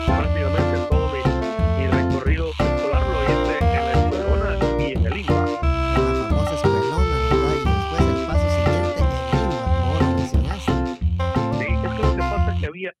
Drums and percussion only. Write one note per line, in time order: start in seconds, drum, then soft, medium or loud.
0.08 bombo low medium
0.08 high conga loud
0.08 long guiro medium
0.24 bombo low medium
0.24 long guiro medium
0.58 bombo rim medium
0.58 high conga medium
0.58 short guiro medium
0.75 short guiro medium
0.91 bombo low medium
0.91 low conga medium
0.91 long guiro medium
1.25 bombo rim medium
1.25 high conga medium
1.25 short guiro medium
1.42 short guiro medium
1.59 bombo low medium
1.59 low conga medium
1.59 long guiro medium
1.92 bombo rim medium
1.92 high conga medium
1.92 short guiro medium
2.10 high conga medium
2.10 short guiro medium
2.26 bombo low medium
2.26 low conga medium
2.26 long guiro medium
2.60 bombo rim medium
2.60 high conga medium
2.60 low conga medium
2.60 short guiro medium
2.77 short guiro medium
2.93 bombo low medium
2.93 long guiro medium
3.26 bombo rim medium
3.26 high conga medium
3.26 short guiro medium
3.44 short guiro medium
3.61 bombo low medium
3.61 low conga medium
3.61 long guiro medium
3.77 bombo rim medium
3.94 bombo low medium
3.94 bombo rim medium
3.94 high conga medium
3.94 short guiro medium
4.11 short guiro medium
4.28 bombo low medium
4.28 long guiro medium
4.61 bombo rim medium
4.61 high conga medium
4.61 short guiro medium
4.79 high conga medium
4.79 short guiro medium
4.95 bombo low medium
4.95 low conga medium
4.95 long guiro medium
5.12 bombo rim medium
5.28 bombo rim medium
5.28 high conga medium
5.28 short guiro medium
5.46 short guiro medium
5.62 bombo low medium
5.62 long guiro medium
5.96 bombo rim medium
5.96 high conga medium
5.96 short guiro medium
6.14 short guiro medium
6.30 bombo low medium
6.30 low conga medium
6.30 long guiro medium
6.47 bombo rim medium
6.64 bombo rim medium
6.64 high conga medium
6.64 short guiro medium
6.82 short guiro medium
6.97 bombo low medium
6.97 long guiro medium
7.31 bombo rim medium
7.31 high conga medium
7.31 short guiro medium
7.48 high conga medium
7.48 short guiro medium
7.65 bombo low medium
7.65 low conga medium
7.65 long guiro medium
7.98 bombo low medium
7.98 bombo rim medium
7.98 high conga medium
7.98 short guiro medium
8.16 short guiro medium
8.32 bombo low medium
8.32 long guiro medium
8.66 bombo rim medium
8.66 high conga medium
8.66 short guiro medium
8.83 short guiro medium
8.99 bombo low medium
8.99 low conga medium
8.99 long guiro medium
9.33 bombo rim medium
9.33 high conga medium
9.33 short guiro medium
9.50 short guiro medium
9.66 bombo low medium
9.66 long guiro medium
10.00 bombo rim medium
10.00 high conga medium
10.00 short guiro medium
10.17 high conga medium
10.17 short guiro medium
10.34 bombo low medium
10.34 low conga medium
10.34 long guiro medium
10.51 bombo rim medium
10.68 bombo rim medium
10.68 high conga medium
10.68 low conga medium
10.68 short guiro medium
10.85 short guiro medium
11.01 bombo low medium
11.01 long guiro soft
11.35 bombo rim medium
11.35 high conga medium
11.35 short guiro medium
11.52 high conga medium
11.52 short guiro medium
11.69 bombo low medium
11.69 long guiro medium
11.86 bombo rim medium
12.03 bombo low medium
12.03 bombo rim medium
12.03 high conga medium
12.03 short guiro medium
12.21 short guiro medium
12.37 bombo low medium
12.37 long guiro medium